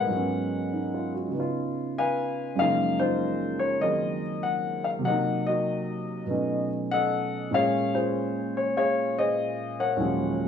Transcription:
0.00 0.11 C#2 medium
0.00 0.11 A#2 soft
0.00 0.11 D#3 soft
0.00 0.11 F3 soft
0.00 0.12 C4 soft
0.00 0.11 C#4 soft
0.00 1.13 A#4 medium
0.00 1.12 B4 medium
0.00 1.12 F#5 medium
0.06 1.32 G#2 soft
0.06 1.33 F#3 soft
0.11 1.35 G#3 soft
0.11 1.31 B3 soft
0.16 1.37 C#4 medium
0.73 1.12 D#4 soft
0.94 1.26 F4 soft
1.14 1.46 F#4 soft
1.28 2.55 C#3 soft
1.33 2.57 B3 soft
1.33 2.59 D#4 soft
1.40 2.61 F4 medium
1.98 2.55 B4 medium
1.98 2.56 F5 medium
1.98 2.61 G#5 medium
2.55 5.04 F#2 soft
2.55 5.04 C#3 soft
2.55 5.05 F3 soft
2.55 5.05 G#3 soft
2.55 3.80 A#3 soft
2.55 2.98 F5 medium
2.60 2.99 D#4 medium
2.60 3.79 G#4 medium
2.60 3.79 A#4 medium
3.00 4.20 D#4 medium
3.00 4.20 F4 medium
3.00 3.58 C5 medium
3.59 3.81 C#5 medium
3.80 5.04 D#3 soft
3.80 5.01 F#3 soft
3.80 5.05 A#3 soft
3.80 5.05 C4 soft
3.80 5.06 G#4 soft
3.80 5.02 A#4 medium
3.80 4.45 D#5 medium
4.43 4.86 F#5 medium
4.84 4.89 F5 medium
4.99 6.25 C3 medium
4.99 6.25 F#3 medium
5.05 6.29 A#3 medium
5.05 5.47 A#4 medium
5.05 5.45 D#5 medium
5.05 5.44 F#5 medium
5.10 6.29 D#4 medium
5.47 6.67 F#4 medium
5.47 6.25 A#4 soft
5.47 6.66 D#5 medium
6.26 7.51 B2 soft
6.26 7.51 F#3 soft
6.26 7.52 A3 soft
6.26 7.52 B3 soft
6.30 7.51 C#4 soft
6.30 7.53 D#4 soft
6.91 7.49 A4 medium
6.91 7.49 D#5 medium
6.91 7.49 F#5 medium
7.51 9.96 A#2 soft
7.51 9.97 G#3 soft
7.51 9.98 A#3 soft
7.51 9.99 C#4 medium
7.51 8.56 C#5 medium
7.51 7.96 F5 loud
7.55 7.93 G#4 medium
7.94 9.13 F4 medium
7.94 8.76 G#4 medium
7.94 8.58 C5 medium
8.57 8.76 C#5 medium
8.77 9.17 G#4 medium
8.77 9.19 C#5 medium
8.77 9.95 F5 medium
9.18 9.95 G#4 medium
9.18 9.95 C5 medium
9.18 9.81 D#5 medium
9.80 10.47 A#4 medium
9.80 10.47 C#5 medium
9.80 10.47 F#5 medium
9.96 10.47 D#2 medium
9.96 10.47 A#2 medium
9.96 10.47 F#3 soft
9.96 10.47 G#3 medium
9.96 10.47 C#4 medium
10.01 10.47 F3 medium

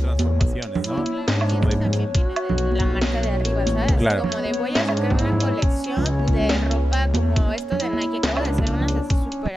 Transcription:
0.00 0.18 C#2 loud
0.00 9.48 C#5 medium
0.19 0.39 E2 loud
0.19 open hi-hat medium
0.19 high conga medium
0.41 0.53 B1 loud
0.41 kick loud
0.41 closed hi-hat medium
0.62 closed hi-hat medium
0.75 low conga loud
0.84 1.20 E4 loud
0.84 closed hi-hat medium
0.97 high conga medium
1.06 closed hi-hat medium
1.22 1.29 E4 medium
1.28 2.04 G#2 medium
1.28 1.93 D4 loud
1.28 snare loud
1.28 closed hi-hat medium
1.41 low woodblock medium
1.50 closed hi-hat medium
1.62 kick loud
1.62 high conga loud
1.62 low conga medium
1.71 closed hi-hat medium
1.85 low conga medium
1.93 open hi-hat medium
2.15 3.41 F#4 loud
2.15 kick loud
2.15 closed hi-hat medium
2.36 closed hi-hat medium
2.36 low woodblock medium
2.49 3.44 B1 medium
2.49 low conga medium
2.58 closed hi-hat medium
2.71 high conga medium
2.80 kick medium
2.80 closed hi-hat medium
3.02 snare loud
3.02 closed hi-hat medium
3.02 high conga medium
3.23 closed hi-hat medium
3.45 3.87 A1 medium
3.45 closed hi-hat medium
3.67 open hi-hat medium
3.67 high conga loud
3.88 4.01 C#2 loud
3.88 kick loud
3.88 closed hi-hat medium
4.10 closed hi-hat medium
4.24 low conga medium
4.32 4.77 B3 loud
4.32 closed hi-hat medium
4.45 high conga medium
4.54 closed hi-hat medium
4.75 5.52 G#2 medium
4.75 4.99 C#4 loud
4.75 snare loud
4.75 closed hi-hat medium
4.89 low woodblock medium
4.97 5.18 D4 loud
4.97 closed hi-hat soft
5.10 kick loud
5.10 high conga loud
5.10 low conga medium
5.19 5.64 E4 loud
5.19 closed hi-hat medium
5.32 low conga medium
5.40 open hi-hat medium
5.62 6.05 C#4 loud
5.62 kick loud
5.62 closed hi-hat medium
5.84 closed hi-hat soft
5.97 7.13 C#2 medium
5.97 low conga medium
6.06 7.11 C#4 loud
6.06 closed hi-hat medium
6.19 high conga medium
6.28 kick medium
6.28 closed hi-hat medium
6.49 snare loud
6.49 closed hi-hat medium
6.49 high conga medium
6.71 closed hi-hat medium
6.93 closed hi-hat medium
7.14 7.35 E2 loud
7.14 open hi-hat medium
7.14 high conga medium
7.36 7.48 F#1 loud
7.36 kick loud
7.36 closed hi-hat medium
7.58 closed hi-hat soft
7.72 low conga medium
7.80 8.20 E4 loud
7.80 closed hi-hat medium
7.93 high conga medium
8.02 closed hi-hat medium
8.23 9.00 C#2 medium
8.23 8.41 C#4 loud
8.23 snare loud
8.23 closed hi-hat medium
8.37 8.47 E4 medium
8.37 low woodblock medium
8.45 9.12 D4 loud
8.45 closed hi-hat medium
8.58 kick loud
8.58 high conga loud
8.58 low conga medium
8.67 closed hi-hat medium
8.80 low conga medium
8.88 open hi-hat medium
9.10 9.48 C#4 loud
9.10 kick loud
9.10 closed hi-hat medium
9.32 closed hi-hat medium
9.45 9.48 F#1 medium

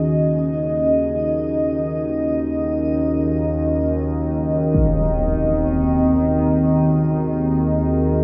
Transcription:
0.00 8.24 D#2 medium
0.00 8.24 D#3 medium
0.00 4.74 C#4 medium
0.00 8.24 F#4 medium
0.00 8.24 G#4 medium
0.00 8.24 D#5 medium
4.74 8.24 C4 medium
4.74 impact medium
6.72 8.24 G#4 medium

